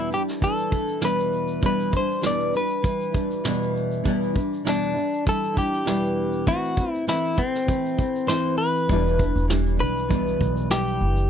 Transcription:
Already playing: nylon-string guitar E2 B2 E3 G3
0.10 nylon-string guitar E3 G3 D4 E4, clean electric guitar G4
0.28 snare, shaker
0.40 nylon-string guitar E3 G3 D4 E4, clean electric guitar A4, kick, shaker
0.58 shaker
0.70 nylon-string guitar E3 G3 D4 E4, kick
0.88 shaker
1.00 nylon-string guitar E2 B2 E3 G3 D4 E4, snare, shaker
1.05 clean electric guitar B4
1.19 shaker
1.32 shaker
1.48 shaker
1.61 nylon-string guitar E2 B2 E3 G3 D4 E4, kick, shaker
1.66 clean electric guitar B4
1.80 shaker
1.92 nylon-string guitar E3 G3 D4 E4, kick, shaker
1.97 clean electric guitar C5
2.10 shaker
2.21 nylon-string guitar E2 B2 E3 G3 D4 E4, snare, shaker
2.26 clean electric guitar D5
2.40 shaker
2.52 nylon-string guitar E3 G3 D4 E4, shaker
2.57 clean electric guitar B4
2.70 shaker
2.82 nylon-string guitar E3 G3 D4 E4, kick, shaker
3.00 shaker
3.12 nylon-string guitar E3 G3 D4 E4, kick
3.31 shaker
3.44 nylon-string guitar E2 B2 E3 G3 D4 E4, snare, shaker
3.62 shaker
3.76 shaker
3.91 shaker
4.04 nylon-string guitar E2 B2 E3 G3 D4 E4, kick, shaker
4.23 shaker
4.34 nylon-string guitar E3 G3 D4 E4, kick
4.53 shaker
4.64 nylon-string guitar E2 B2 E3 G3 D4 E4, snare, shaker
4.69 clean electric guitar D4
4.83 shaker
4.94 nylon-string guitar E3 G3 D4 E4, shaker
5.14 shaker
5.25 nylon-string guitar E3 G3 D4 E4, kick, shaker
5.29 clean electric guitar A4
5.44 shaker
5.54 nylon-string guitar E3 G3 D4 E4, kick
5.58 clean electric guitar G4
5.74 shaker
5.85 nylon-string guitar E2 B2 E3 G3 D4 E4, snare, shaker
6.04 shaker
6.33 shaker
6.46 nylon-string guitar E3 A3 C4 E4, clean electric guitar F#4, kick, shaker
6.65 shaker
6.77 nylon-string guitar A3 C4 E4, kick
6.91 clean electric guitar E4, shaker
7.07 nylon-string guitar E3 A3 C4 E4, clean electric guitar E4, snare, shaker
7.25 shaker
7.35 nylon-string guitar A3 C4 E4, clean electric guitar C4, kick
7.55 snare, shaker
7.66 nylon-string guitar E3 A3 C4 E4, kick, shaker
7.85 shaker
7.98 nylon-string guitar A3 C4 E4, kick, shaker
8.16 shaker
8.27 nylon-string guitar E3 A3 C4 E4, clean electric guitar C5, snare, shaker
8.46 shaker
8.58 clean electric guitar B4, shaker
8.75 shaker
8.89 upright bass E1, nylon-string guitar E2 B2 E3 G3 D4 E4, upright piano G3 E4, kick, shaker
8.93 upright piano D5
9.07 shaker
9.18 nylon-string guitar E3 G3 D4 E4, kick, shaker
9.36 upright bass E1, shaker
9.48 nylon-string guitar E3 G3 D4 E4, snare, shaker
9.67 shaker
9.77 upright bass B1, nylon-string guitar E3 G3 D4 E4, clean electric guitar B4
9.97 shaker
10.08 nylon-string guitar E2 B2 E3 G3 D4 E4, kick, shaker
10.27 shaker
10.41 upright bass B1, kick
10.57 shaker
10.70 nylon-string guitar E3 G3 D4 E4, clean electric guitar G4, snare, shaker
10.87 shaker
11.01 upright bass F#1
11.16 shaker

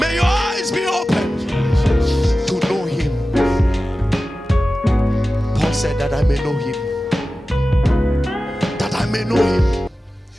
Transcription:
Already playing: upright bass G#1, upright piano G#3 B3 D#4 F#4 G#4, clean electric guitar B4
0.00 closed hi-hat
0.23 kick
0.37 clean electric guitar A#4, closed hi-hat
0.74 closed hi-hat
1.10 upright piano G#3 B3 D#4 F#4 G#4, finger snap, snare, closed hi-hat
1.15 clean electric guitar B4
1.49 upright bass C2, clean electric guitar A#4, closed hi-hat
1.73 kick
1.84 upright bass C#2, upright piano C#3 G#3 B3 D#4, kick, closed hi-hat
1.89 upright piano F4 A#4
2.23 kick, closed hi-hat
2.61 finger snap, snare, closed hi-hat
3.00 upright bass A#1, closed hi-hat
3.33 upright piano F#3 C#4 F4, closed hi-hat
3.38 upright bass F#1, upright piano G#4 A#4
3.59 kick
3.74 closed hi-hat
3.99 upright bass G#1
4.12 clean electric guitar G#4, finger snap, snare, closed hi-hat
4.49 upright bass F1, clean electric guitar C#5, kick, closed hi-hat
4.83 upright bass G#1, upright piano G#3 D#4 F#4, kick, closed hi-hat
4.88 upright piano B3 G#4
5.24 closed hi-hat
5.61 clean electric guitar B4, finger snap, snare, closed hi-hat
6.00 closed hi-hat
6.22 kick
6.36 clean electric guitar A#4, closed hi-hat
6.73 closed hi-hat
7.11 clean electric guitar G#4, finger snap, snare, closed hi-hat
7.48 upright bass C2, clean electric guitar B4, closed hi-hat
7.72 kick
7.83 upright bass C#2, upright piano C#3 G#3 B3 D#4, kick, closed hi-hat
7.89 upright piano F4 B4
8.24 clean electric guitar G#4, closed hi-hat
8.61 snare, closed hi-hat
8.99 upright bass A#1, closed hi-hat
9.33 upright piano F#3 C#4 F5, closed hi-hat
9.37 upright bass F#1, upright piano G#4 A#4
9.59 kick
9.73 closed hi-hat

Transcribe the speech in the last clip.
May your eyes be open Jesus. to know Him. Paul said that I may know Him. That I may know Him.